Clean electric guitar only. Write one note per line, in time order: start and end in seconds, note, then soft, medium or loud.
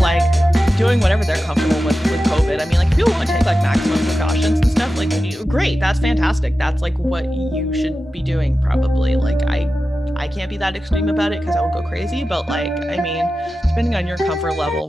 0.01 0.48 F4 loud
0.56 0.85 G4 medium
1.58 2.01 D#4 medium
2.06 2.53 G4 medium
3.28 3.71 F4 loud
3.76 5.35 D#4 loud
5.47 5.94 D4 medium
6.01 6.30 D#4 medium
7.04 7.46 C4 medium
7.51 7.98 D#4 medium
8.74 9.17 C4 medium
9.22 10.80 D4 medium
10.92 11.39 D#4 medium
11.47 11.76 F4 medium
12.49 12.91 D4 medium
12.98 13.44 F4 medium
14.19 14.62 G4 medium
14.66 14.82 A#4 medium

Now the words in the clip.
like doing whatever they're comfortable with with covid i mean like if you want to take like maximum precautions and stuff like great that's fantastic that's like what you should be doing probably like i I can't be that extreme about it because I will go crazy. But like, I mean, depending on your comfort level